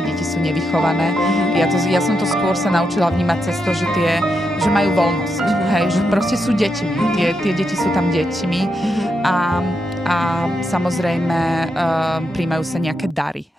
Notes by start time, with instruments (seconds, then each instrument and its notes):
0.04 grand piano F2, cello D4
0.24 grand piano F4
0.42 grand piano C4
0.61 grand piano F3
0.78 grand piano G3 A4 A5
0.99 grand piano C4
1.16 grand piano F3 C5 C6
1.38 grand piano F4
1.55 grand piano C3 G4 G5
1.76 grand piano F4
1.94 grand piano C4 A4 A5
2.14 grand piano F3
2.31 grand piano G3 D5 D6
2.52 grand piano C4
2.69 grand piano F3 C5 C6
2.91 grand piano F4
3.08 grand piano G#1, cello C4
3.31 grand piano D4
3.50 grand piano C4, cello F4
3.69 grand piano D#3
3.86 grand piano G3 C5 C6, cello D#4
4.06 grand piano C4
4.22 grand piano D#3 D#5 D#6
4.44 grand piano D4
4.61 grand piano D#2 A#4 A#5, cello D4
4.82 grand piano D4
4.99 grand piano C4 C5 C6
5.22 grand piano D#3
5.38 grand piano G3 F5 F6, cello C4
5.62 grand piano C4
5.81 grand piano D#3 D#5 D#6
6.03 grand piano D4
6.20 grand piano A#1 D5 D6, cello A#3
6.42 grand piano D4
6.60 grand piano C4, cello D4
6.82 grand piano D3
6.98 grand piano G3 C5 C6, cello F4
7.20 grand piano C4
7.39 grand piano D3, cello D#4
7.60 grand piano D4
7.78 grand piano F2 A#4 A#5, cello D4
7.99 grand piano D4
8.20 grand piano C4, cello C4
8.41 grand piano D3
8.60 grand piano G3 G4 G5, cello A#3
8.84 grand piano C4
9.03 grand piano D3 F4 F5
9.28 grand piano D4
9.49 grand piano G#1 G#4 G#5, cello C4
9.75 grand piano D#4
9.97 grand piano C4
10.22 grand piano C3
10.43 grand piano G3 G4 G5
10.68 grand piano C4
10.92 grand piano C3
11.15 grand piano D#4
11.37 grand piano D#2
11.62 grand piano D#4
11.86 grand piano C4
12.07 grand piano C3
12.29 grand piano G3
12.51 grand piano C4
12.73 grand piano C3
12.95 grand piano D#4